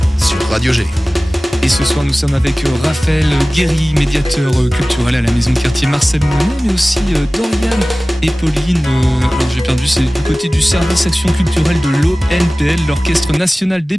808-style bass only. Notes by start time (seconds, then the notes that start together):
0.03 C#2
0.97 B1
1.53 C#2
2.47 G#1
2.65 D#2
3.03 B1
3.97 F#1
4.53 B1
5.28 B1
5.47 B1
6.03 B1
6.97 F#1
7.53 B1
8.46 F#1
8.65 C#2
9.03 C#2
9.97 B1
10.53 C#2
11.28 C#2
11.47 C#2
12.03 C#2
12.97 B1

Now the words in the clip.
sur Radio G. Et ce soir, nous sommes avec euh, Raphaël Guéry, médiateur euh, culturel à la maison de quartier Marcel Menet, mais aussi euh, Dorian et Pauline. alors j'ai perdu, c'est du côté du service action culturelle de l'ONPL, l'Orchestre national des